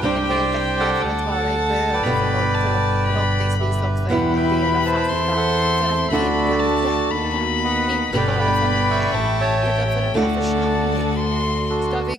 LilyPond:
<<
  \new Staff \with { instrumentName = "Violin" } { \time 4/4 \key g \major \tempo 4 = 118 g''2 a''2 | b''4 a''4 b''4. r8 | b''2 c'''2 | b''4 a''4 b''2 |
b''2 a''4 g''4 | a''2 c'''4. r8 | }
  \new Staff \with { instrumentName = "Bandoneon" } { \time 4/4 \key g \major << { c''8 g''4 fis''4 fis''4~ fis''16 g''16~ | g''2. e''4 | fis''8 g''4 a''4 fis''4 e''8 | d''2 r4 fis''4 |
g''8 b''4 cis'''4 a''4 g''8 | fis''2 r4 a'4 | } \\ { g'8 <c'' d''>4 a'4 a'4~ a'16 <b' d''>16~ | <b' d''>2. <g' b'>4 | b'8 <b' e''>4 <c'' e''>4 <a' c''>4. | <fis' a'>2 r4 <b' dis''>4 |
<b' d''>8 <d'' g''>4 <e'' g''>4 <cis'' e''>4. | <a' d''>2 r4 <d' fis'>4 | } >> }
  \new Staff \with { instrumentName = "String section" } { \time 4/4 \key g \major r1 | r1 | <b e' g'>2 <c' e' a'>2 | <a d' fis'>2 <b dis' fis'>2 |
<b d' g'>2 <a cis' g'>2 | <a d' fis'>1 | }
  \new Staff \with { instrumentName = "Nylon-string guitar" } { \time 4/4 \key g \major <c g c' d' g'>2 r2 | <b, d g b g'>1 | <b, e g b e'>2 r2 | <d a d' fis'>2 r2 |
<b, d g b g'>2 r2 | <d a d' fis'>1 | }
  \new Staff \with { instrumentName = "Double bass" } { \clef bass \time 4/4 \key g \major c,2 d,2 | g,,1 | e,2 e,2 | d,2 dis,2 |
g,,2 a,,2 | d,1 | }
>>